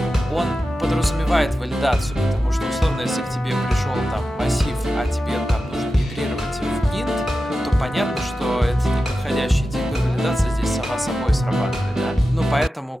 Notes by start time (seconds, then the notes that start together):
0.00 B3
0.14 G1 G4 B4, kick, cross-stick, clap
0.37 C2 G3 B3 E4 G4 B4, closed hi-hat
0.42 E4
0.59 D2
0.63 D4
0.82 B1 A3 D4 F4 A4 D5, closed hi-hat
1.04 A1 A4 D5, kick, cross-stick, clap
1.27 A3 D4 F4 A4 D5, closed hi-hat
1.48 C2 G4 C5
1.71 G3 C4 E4 G4 C5, closed hi-hat
1.93 G1 G4 C5, kick, cross-stick, clap
2.16 G1 G3 C4 E4 G4 C5, closed hi-hat
2.37 A1
2.41 E4
2.61 C2 A3 C4 E4 A4 C5, closed hi-hat
2.82 E2 A4 C5, kick, cross-stick, clap
3.05 A3 B3 C4 E4 A4 C5, closed hi-hat
3.27 E1 G4 B4
3.50 G3 B3 E4 G4 B4, closed hi-hat
3.71 G1 G4 B4, kick, cross-stick, clap
3.94 C2 G3 B3 E4 G4 B4, open hi-hat
4.15 D2 A3, hi-hat pedal
4.39 B1 G3 A3 D4 F4 A4, closed hi-hat
4.60 A1 A3, kick, cross-stick, clap
4.84 A3 D4 F4 A4, closed hi-hat
5.05 D2 D4 F4 A4, cross-stick
5.29 A3 D4 F4 A4, closed hi-hat
5.49 D2 F4 A4, kick, cross-stick, clap
5.73 C2 A3 D4 F4 A4, closed hi-hat
5.94 D2, kick, crash
6.17 A3 D4 F4 A4, closed hi-hat
6.38 F1 F4, cross-stick, clap, closed hi-hat
6.62 A3 D4 E4 F4 A4, closed hi-hat
6.83 A1 D4, kick, closed hi-hat
7.06 A3 D4 F4 A4, closed hi-hat
7.27 D2 F4 A4, cross-stick, clap, closed hi-hat
7.50 A3 B3 D4 F4 A4, closed hi-hat
7.72 E2, kick, closed hi-hat
7.95 G3 B3 E4 G4 B4, closed hi-hat
8.16 A1, cross-stick, clap, closed hi-hat
8.41 G3 A3 B3 E4 G4 B4, closed hi-hat
8.62 B1 B3, kick, closed hi-hat
8.84 G3 B3 E4 G4 B4, closed hi-hat
9.06 G1, cross-stick, clap, closed hi-hat
9.28 G3 B3 E4 G4 B4, closed hi-hat
9.50 A1, kick, closed hi-hat
9.73 A3 C4 E4 A4 C5, closed hi-hat
9.95 B1 A3, cross-stick, clap, closed hi-hat
10.18 A3 C4 E4 A4 C5, closed hi-hat
10.39 A1, kick, closed hi-hat
10.62 G1 A3 C4 E4 A4 C5, closed hi-hat
10.83 F1 D4 A4 C5, cross-stick, clap, closed hi-hat
11.06 A3 C4 E4 A4 C5, closed hi-hat
11.28 E1 B3, kick, closed hi-hat
11.51 G3 B3 E4 G4 B4, closed hi-hat
11.73 G1, cross-stick, clap, closed hi-hat
11.96 G3 B3 E4 G4 B4, closed hi-hat
12.18 B1, kick, closed hi-hat
12.40 G3 B3 E4 G4 B4, closed hi-hat
12.62 C2 E4 G4 B4, cross-stick, clap, closed hi-hat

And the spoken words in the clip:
он подразумевает валидацию, потому что, условно, если к тебе пришел там массив, а тебе там нужно гидрировать в int, то понятно, что это неподходящий тип, и валидация здесь сама собой срабатывает, да? Ну, поэтому